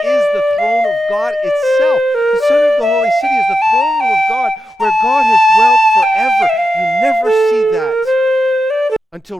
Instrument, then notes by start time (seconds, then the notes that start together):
recorder
0.05 D5
0.58 F5
0.84 D#5
1.44 D5
1.63 C5
2.15 A#4
2.41 D5
2.82 E5
3.04 F5
3.22 G5
3.62 A5
3.81 A#5
4.00 G5
4.80 A#5
4.85 A5
6.03 G5
6.42 F5
6.49 E5
6.58 F5
7.24 A4
7.79 A#4
8.06 C5
8.70 D5
8.91 A4